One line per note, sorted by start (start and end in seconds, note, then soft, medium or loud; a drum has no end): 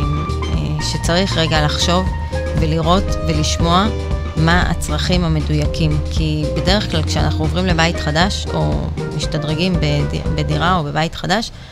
0.00 0.20 D#2 medium
0.00 0.11 D6 medium
0.00 kick medium
0.00 closed hi-hat medium
0.13 0.18 D6 medium
0.13 cross-stick medium
0.19 0.25 D6 medium
0.26 0.71 D#2 medium
0.26 0.89 D#4 medium
0.26 0.90 G4 medium
0.26 0.90 A#4 medium
0.26 0.33 D6 medium
0.26 closed hi-hat loud
0.26 low conga medium
0.42 0.80 C6 loud
0.42 cross-stick medium
0.42 closed hi-hat medium
0.53 kick loud
0.53 closed hi-hat medium
0.79 1.12 A#1 loud
0.79 0.85 A#5 loud
0.79 cross-stick medium
0.79 closed hi-hat medium
0.86 0.92 A#5 medium
0.93 0.99 A#5 medium
0.93 closed hi-hat medium
1.01 1.08 A#5 medium
1.05 kick medium
1.05 closed hi-hat medium
1.09 1.16 A#5 medium
1.17 1.28 A#1 loud
1.17 1.23 A#5 medium
1.28 1.51 A#1 medium
1.28 1.37 C6 medium
1.28 cross-stick medium
1.28 closed hi-hat loud
1.28 low conga medium
1.38 1.46 C6 medium
1.45 1.52 C6 medium
1.45 closed hi-hat medium
1.53 1.77 D#2 loud
1.53 2.01 D#4 medium
1.53 2.01 G#4 medium
1.53 2.02 C5 medium
1.53 1.60 C6 medium
1.53 kick loud
1.53 closed hi-hat medium
1.61 1.68 C6 medium
1.69 1.76 C6 medium
1.69 high conga medium
1.81 2.24 D#2 medium
1.81 1.88 A#5 medium
1.81 cross-stick medium
1.81 closed hi-hat medium
1.81 high conga medium
1.81 low conga medium
1.89 1.97 A#5 medium
1.95 2.03 A#5 medium
1.95 closed hi-hat medium
2.05 2.11 A#5 medium
2.05 kick medium
2.05 closed hi-hat medium
2.12 2.20 A#5 medium
2.22 2.27 A#5 medium
2.31 2.76 D#2 medium
2.31 2.71 D#4 medium
2.31 2.71 G#4 medium
2.31 2.71 C5 medium
2.31 closed hi-hat medium
2.31 low conga medium
2.35 3.06 G#5 medium
2.46 cross-stick medium
2.46 closed hi-hat medium
2.57 kick loud
2.57 closed hi-hat medium
2.82 3.16 D#2 medium
2.82 3.06 C5 loud
2.82 cross-stick medium
2.82 closed hi-hat medium
2.95 3.33 D#4 loud
2.95 3.34 G#4 medium
2.95 3.34 C5 medium
2.95 closed hi-hat medium
2.95 high conga medium
3.07 3.56 D#5 loud
3.07 kick medium
3.07 closed hi-hat medium
3.22 3.32 D#2 medium
3.33 3.56 D#2 medium
3.33 cross-stick medium
3.33 closed hi-hat medium
3.33 low conga medium
3.49 closed hi-hat medium
3.58 3.81 D#2 loud
3.58 3.75 D4 medium
3.58 3.76 G4 medium
3.58 3.76 B4 medium
3.58 4.09 D5 loud
3.58 kick loud
3.58 closed hi-hat medium
3.74 high conga medium
3.84 4.29 D#2 medium
3.84 4.16 D4 medium
3.84 4.17 G4 medium
3.84 4.17 B4 loud
3.84 cross-stick medium
3.84 closed hi-hat medium
3.84 high conga medium
3.84 low conga medium
3.99 closed hi-hat medium
4.10 5.09 D5 loud
4.10 kick medium
4.10 closed hi-hat medium
4.25 cross-stick medium
4.35 4.80 D#2 medium
4.35 4.98 D4 medium
4.35 4.99 G4 medium
4.35 4.99 B4 loud
4.35 closed hi-hat medium
4.35 low conga medium
4.50 cross-stick medium
4.50 closed hi-hat medium
4.62 kick loud
4.62 closed hi-hat medium
4.88 5.22 D2 loud
4.88 cross-stick medium
4.88 closed hi-hat medium
5.02 closed hi-hat medium
5.02 high conga medium
5.13 kick medium
5.13 closed hi-hat medium
5.28 5.37 D2 loud
5.39 5.61 D2 loud
5.39 cross-stick medium
5.39 closed hi-hat medium
5.53 closed hi-hat medium
5.64 5.87 D#2 loud
5.64 6.11 D#4 medium
5.64 6.11 G4 medium
5.64 6.11 C5 medium
5.64 kick loud
5.64 closed hi-hat medium
5.79 high conga medium
5.90 6.34 D#2 medium
5.90 cross-stick medium
5.90 closed hi-hat medium
5.90 low conga medium
6.05 closed hi-hat medium
6.17 kick medium
6.17 closed hi-hat medium
6.41 6.64 B1 loud
6.41 6.64 D#4 medium
6.41 6.66 G4 medium
6.41 6.67 C5 medium
6.41 closed hi-hat loud
6.41 low conga medium
6.56 cross-stick medium
6.56 closed hi-hat medium
6.66 6.89 A#1 loud
6.66 6.97 D#4 medium
6.66 6.98 F4 medium
6.66 6.98 A#4 loud
6.66 kick loud
6.66 closed hi-hat medium
6.66 high conga medium
6.82 high conga medium
6.93 7.15 F2 loud
6.93 cross-stick medium
6.93 closed hi-hat medium
7.05 7.43 D#4 medium
7.05 7.44 F4 medium
7.05 7.44 A#4 loud
7.05 closed hi-hat medium
7.18 7.42 F2 medium
7.18 7.66 F5 medium
7.18 kick medium
7.18 closed hi-hat medium
7.18 high conga medium
7.34 high conga medium
7.44 7.67 D#2 medium
7.44 cross-stick medium
7.44 closed hi-hat medium
7.44 low conga medium
7.58 closed hi-hat medium
7.58 low conga medium
7.68 8.14 D#2 loud
7.68 8.15 A#3 medium
7.68 8.16 D#4 medium
7.68 8.16 G4 medium
7.68 kick loud
7.68 crash medium
7.84 high conga medium
7.94 8.19 D#5 loud
7.94 cross-stick medium
7.94 closed hi-hat medium
8.09 closed hi-hat medium
8.21 8.55 D#2 medium
8.21 8.47 C5 medium
8.21 kick medium
8.21 closed hi-hat medium
8.21 low conga medium
8.45 8.77 A#3 medium
8.45 8.77 D#4 medium
8.45 8.78 G4 medium
8.45 8.99 A#4 medium
8.45 closed hi-hat medium
8.45 low conga medium
8.60 8.93 D#2 medium
8.60 closed hi-hat medium
8.72 kick loud
8.72 closed hi-hat medium
8.95 9.42 D#3 medium
8.95 9.20 A#3 medium
8.95 9.20 D#4 medium
8.95 9.21 G4 medium
8.95 cross-stick medium
8.95 closed hi-hat medium
9.00 9.25 A#4 medium
9.11 closed hi-hat medium
9.11 high conga medium
9.22 9.37 C5 medium
9.22 kick medium
9.22 cross-stick medium
9.22 closed hi-hat medium
9.35 9.51 A#3 medium
9.35 9.51 D#4 medium
9.35 9.52 F4 medium
9.35 9.48 D5 medium
9.48 9.72 D#3 medium
9.48 9.73 A#4 medium
9.48 closed hi-hat medium
9.48 high conga medium
9.48 low conga medium
9.61 9.69 A#3 medium
9.61 9.70 D#4 medium
9.61 9.70 G4 medium
9.61 closed hi-hat medium
9.74 10.18 D2 loud
9.74 10.21 B3 medium
9.74 10.22 D4 medium
9.74 10.22 G4 medium
9.74 9.88 D5 medium
9.74 kick loud
9.74 closed hi-hat medium
9.89 9.94 C5 medium
9.89 high conga medium
9.99 10.25 B4 medium
9.99 cross-stick medium
9.99 closed hi-hat medium
10.14 closed hi-hat medium
10.25 10.60 D2 medium
10.25 10.39 B4 medium
10.25 kick medium
10.25 closed hi-hat medium
10.25 low conga medium
10.39 10.52 C5 medium
10.50 10.77 B3 medium
10.50 10.77 D4 medium
10.50 10.77 G4 medium
10.50 10.75 D5 medium
10.50 cross-stick medium
10.50 closed hi-hat medium
10.50 low conga medium
10.65 10.77 D2 medium
10.65 closed hi-hat medium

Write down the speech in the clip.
שצריך רגע לחשוב ולראות ולשמוע מה הצרכים המדויקים. כי בדרך כלל כשאנחנו עוברים לבית חדש, או משתדרגים בדיר, בדירה או בבית חדש,